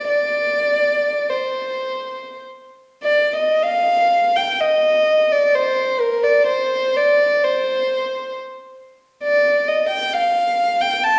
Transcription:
0, 0, Header, 1, 2, 480
1, 0, Start_track
1, 0, Tempo, 1207243
1, 35, Time_signature, 3, 2, 24, 8
1, 515, Tempo, 1113173
1, 995, Tempo, 1195219
1, 1475, Tempo, 963082
1, 3395, Tempo, 891530
1, 4835, Tempo, 930233
1, 5381, End_track
2, 0, Start_track
2, 0, Title_t, "Violin"
2, 0, Program_c, 0, 40
2, 36, Note_on_c, 0, 74, 73
2, 505, Note_off_c, 0, 74, 0
2, 517, Note_on_c, 0, 72, 50
2, 995, Note_off_c, 0, 72, 0
2, 1246, Note_on_c, 0, 74, 58
2, 1361, Note_off_c, 0, 74, 0
2, 1376, Note_on_c, 0, 75, 58
2, 1480, Note_off_c, 0, 75, 0
2, 1489, Note_on_c, 0, 77, 73
2, 1850, Note_off_c, 0, 77, 0
2, 1853, Note_on_c, 0, 79, 60
2, 1969, Note_off_c, 0, 79, 0
2, 1972, Note_on_c, 0, 75, 66
2, 2325, Note_off_c, 0, 75, 0
2, 2330, Note_on_c, 0, 74, 63
2, 2443, Note_off_c, 0, 74, 0
2, 2447, Note_on_c, 0, 72, 66
2, 2670, Note_on_c, 0, 70, 60
2, 2678, Note_off_c, 0, 72, 0
2, 2787, Note_on_c, 0, 74, 57
2, 2792, Note_off_c, 0, 70, 0
2, 2904, Note_on_c, 0, 72, 64
2, 2912, Note_off_c, 0, 74, 0
2, 3148, Note_off_c, 0, 72, 0
2, 3151, Note_on_c, 0, 74, 66
2, 3388, Note_on_c, 0, 72, 65
2, 3391, Note_off_c, 0, 74, 0
2, 3875, Note_off_c, 0, 72, 0
2, 4351, Note_on_c, 0, 74, 71
2, 4575, Note_off_c, 0, 74, 0
2, 4592, Note_on_c, 0, 75, 60
2, 4707, Note_on_c, 0, 79, 66
2, 4712, Note_off_c, 0, 75, 0
2, 4828, Note_off_c, 0, 79, 0
2, 4835, Note_on_c, 0, 77, 73
2, 5185, Note_on_c, 0, 79, 68
2, 5190, Note_off_c, 0, 77, 0
2, 5303, Note_on_c, 0, 81, 77
2, 5310, Note_off_c, 0, 79, 0
2, 5381, Note_off_c, 0, 81, 0
2, 5381, End_track
0, 0, End_of_file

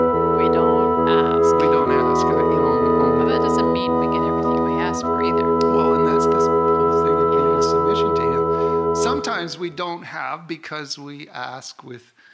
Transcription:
0, 0, Header, 1, 6, 480
1, 0, Start_track
1, 0, Key_signature, 4, "major"
1, 0, Tempo, 832178
1, 564, Tempo, 882353
1, 1044, Time_signature, 3, 2, 24, 8
1, 1044, Tempo, 938967
1, 1524, Tempo, 1061947
1, 2004, Tempo, 1165049
1, 2484, Tempo, 1111111
1, 4564, End_track
2, 0, Start_track
2, 0, Title_t, "Flute"
2, 0, Program_c, 0, 73
2, 0, Note_on_c, 0, 83, 34
2, 310, Note_off_c, 0, 83, 0
2, 320, Note_on_c, 0, 83, 35
2, 793, Note_off_c, 0, 83, 0
2, 800, Note_on_c, 0, 83, 29
2, 1039, Note_off_c, 0, 83, 0
2, 1051, Note_on_c, 0, 83, 33
2, 1277, Note_off_c, 0, 83, 0
2, 1288, Note_on_c, 0, 83, 32
2, 1751, Note_off_c, 0, 83, 0
2, 1757, Note_on_c, 0, 83, 26
2, 2236, Note_off_c, 0, 83, 0
2, 2244, Note_on_c, 0, 83, 22
2, 2479, Note_off_c, 0, 83, 0
2, 2481, Note_on_c, 0, 83, 28
2, 4255, Note_off_c, 0, 83, 0
2, 4564, End_track
3, 0, Start_track
3, 0, Title_t, "Oboe"
3, 0, Program_c, 1, 68
3, 0, Note_on_c, 1, 76, 33
3, 304, Note_off_c, 1, 76, 0
3, 315, Note_on_c, 1, 76, 29
3, 790, Note_off_c, 1, 76, 0
3, 798, Note_on_c, 1, 76, 29
3, 1038, Note_off_c, 1, 76, 0
3, 1040, Note_on_c, 1, 75, 32
3, 1272, Note_off_c, 1, 75, 0
3, 1275, Note_on_c, 1, 75, 32
3, 1746, Note_off_c, 1, 75, 0
3, 1754, Note_on_c, 1, 75, 29
3, 2235, Note_off_c, 1, 75, 0
3, 2245, Note_on_c, 1, 75, 23
3, 2480, Note_off_c, 1, 75, 0
3, 2485, Note_on_c, 1, 76, 24
3, 4257, Note_off_c, 1, 76, 0
3, 4564, End_track
4, 0, Start_track
4, 0, Title_t, "Clarinet"
4, 0, Program_c, 2, 71
4, 0, Note_on_c, 2, 71, 46
4, 72, Note_on_c, 2, 69, 49
4, 80, Note_off_c, 2, 71, 0
4, 552, Note_off_c, 2, 69, 0
4, 556, Note_on_c, 2, 68, 51
4, 1044, Note_on_c, 2, 66, 53
4, 1052, Note_off_c, 2, 68, 0
4, 1280, Note_on_c, 2, 69, 53
4, 1288, Note_off_c, 2, 66, 0
4, 2005, Note_off_c, 2, 69, 0
4, 2486, Note_on_c, 2, 68, 33
4, 4258, Note_off_c, 2, 68, 0
4, 4564, End_track
5, 0, Start_track
5, 0, Title_t, "French horn"
5, 0, Program_c, 3, 60
5, 0, Note_on_c, 3, 59, 34
5, 311, Note_off_c, 3, 59, 0
5, 325, Note_on_c, 3, 59, 32
5, 795, Note_off_c, 3, 59, 0
5, 799, Note_on_c, 3, 59, 33
5, 1038, Note_off_c, 3, 59, 0
5, 1045, Note_on_c, 3, 59, 28
5, 1275, Note_off_c, 3, 59, 0
5, 1281, Note_on_c, 3, 59, 32
5, 1748, Note_off_c, 3, 59, 0
5, 1758, Note_on_c, 3, 59, 30
5, 2237, Note_off_c, 3, 59, 0
5, 2248, Note_on_c, 3, 59, 23
5, 2481, Note_off_c, 3, 59, 0
5, 2484, Note_on_c, 3, 59, 23
5, 4257, Note_off_c, 3, 59, 0
5, 4564, End_track
6, 0, Start_track
6, 0, Title_t, "Bassoon"
6, 0, Program_c, 4, 70
6, 81, Note_on_c, 4, 40, 43
6, 505, Note_off_c, 4, 40, 0
6, 560, Note_on_c, 4, 40, 40
6, 985, Note_off_c, 4, 40, 0
6, 1045, Note_on_c, 4, 40, 42
6, 1466, Note_off_c, 4, 40, 0
6, 1524, Note_on_c, 4, 40, 40
6, 1945, Note_off_c, 4, 40, 0
6, 2010, Note_on_c, 4, 40, 32
6, 2433, Note_off_c, 4, 40, 0
6, 2487, Note_on_c, 4, 40, 27
6, 4258, Note_off_c, 4, 40, 0
6, 4564, End_track
0, 0, End_of_file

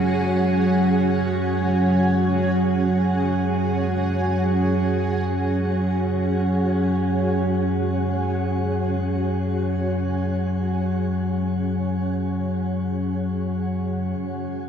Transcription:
0, 0, Header, 1, 4, 480
1, 0, Start_track
1, 0, Tempo, 500000
1, 14095, End_track
2, 0, Start_track
2, 0, Title_t, "Ambient pad"
2, 0, Program_c, 0, 92
2, 0, Note_on_c, 0, 61, 77
2, 0, Note_on_c, 0, 66, 76
2, 0, Note_on_c, 0, 68, 81
2, 13605, Note_off_c, 0, 61, 0
2, 13626, Note_off_c, 0, 66, 0
2, 13627, Note_off_c, 0, 68, 0
2, 14095, End_track
3, 0, Start_track
3, 0, Title_t, "Singing bowl"
3, 0, Program_c, 1, 14
3, 0, Note_on_c, 1, 66, 55
3, 13636, Note_off_c, 1, 66, 0
3, 14095, End_track
4, 0, Start_track
4, 0, Title_t, "Synth drone"
4, 0, Program_c, 2, 95
4, 0, Note_on_c, 2, 42, 68
4, 0, Note_on_c, 2, 54, 61
4, 13579, Note_off_c, 2, 54, 0
4, 13586, Note_off_c, 2, 42, 0
4, 13590, Note_on_c, 2, 54, 70
4, 13598, Note_on_c, 2, 42, 66
4, 14095, Note_off_c, 2, 42, 0
4, 14095, Note_off_c, 2, 54, 0
4, 14095, End_track
0, 0, End_of_file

